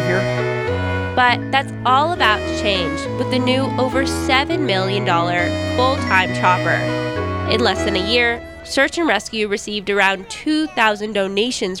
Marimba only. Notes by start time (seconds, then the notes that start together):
Already playing: F#4
0.38 F#4
0.68 B4
1.27 C#4
1.87 G#4
2.16 F#4
2.45 E4
2.75 C#4
3.33 B3
3.63 C#4
3.92 E4
4.22 E4
4.51 F#4
5.10 D#4
5.40 D#4
5.69 D#4
5.99 B3
6.57 D#4
6.86 D#4
7.16 G#4
7.46 F#4
7.77 E4